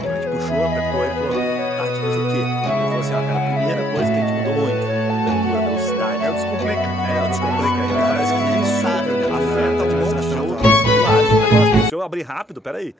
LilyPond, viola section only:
\new Staff \with { instrumentName = "Viola section" } { \time 3/4 \key e \major \tempo 4 = 136 b2.~ | b2. | gis2. | a2.~ |
\key a \major a2. | b2.~ | b2. | b2~ b8 r8 |
a8 a8 a8 a8 a8 a8 | }